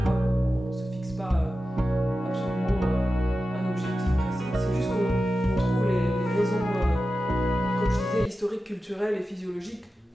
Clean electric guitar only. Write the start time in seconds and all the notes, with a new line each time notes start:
Already playing: A#3 G4
3.84 A#3 F#4
4.18 C#4 A#4
4.40 B3 G#4
4.53 A#3 F#4
4.74 F#3 D#4